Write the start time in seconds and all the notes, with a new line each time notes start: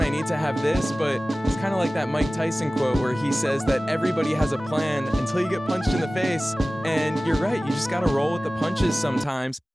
Already playing: A2 A3
0.01 B4 E5, concert bass drum, snare
0.18 C#5, snare
0.22 A4
0.56 snare
0.74 C#5, concert bass drum, snare
1.11 snare
1.29 snare
1.33 A4
1.47 concert bass drum, snare
1.84 snare
2.21 concert bass drum, snare
2.58 snare
2.76 snare
2.94 B4, concert bass drum, snare
3.31 snare
3.46 E5, snare
3.50 C#5
3.60 F#5
3.66 E5, concert bass drum, snare
4.04 snare
4.22 D5, snare
4.40 C#5, concert bass drum, snare
4.56 B4 E5
4.67 E5
4.71 D5
4.76 C#5, snare
5.13 D5, concert bass drum, snare
5.45 E5
5.50 D5
5.67 E5, snare
5.81 G#5
5.85 F#5, concert bass drum, snare
5.98 F#5 G#5
6.23 snare
6.40 E5, snare
6.57 C#5, concert bass drum, snare
6.84 B4 E5
6.94 A4, snare
7.15 snare
7.27 A4 B4
7.33 concert bass drum, snare
7.45 B4
7.50 A4
7.62 G4
7.67 A4, snare
7.85 B4, snare
8.01 C#5 E5
8.06 concert bass drum, snare
8.61 snare
8.78 B4, concert bass drum, snare
9.16 snare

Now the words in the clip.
I need to have this, but it's kind of like that Mike Tyson quote where he says that everybody has a plan until you get punched in the face And you're right. You just got to roll with the punches sometimes.